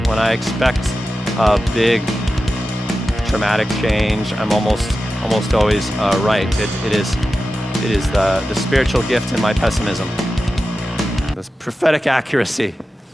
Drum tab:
CC |x-x-x-x-x-x-x-x-|x-x-x-x-x-x-x-x-|x-x-x-x-x-x-x-x-|x-x-x-x-x-x-x---|
SD |----o-------o---|----o-------o---|----o-------o---|----o-------o---|
T1 |----------------|----------------|----------------|--------------o-|
FT |----------------|----------------|----------------|---------------o|
BD |o-----ooo-----oo|o-----ooo-----oo|o-----ooo-----oo|o-----ooo-------|

CC |x-x-x-x-x-x-x-x-|x-x-x-x-x-x-x-x-|x-x-x-x-x-x-x-x-|
SD |----o-------o---|----o-------o---|----o-------o---|
T1 |----------------|----------------|----------------|
FT |----------------|----------------|----------------|
BD |o-----ooo-----oo|o-----ooo-----oo|o-----ooo-----oo|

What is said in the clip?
When I expect a big traumatic change, I'm almost, almost always uh, right. It, it is, it is the, the spiritual gift in my pessimism, this prophetic accuracy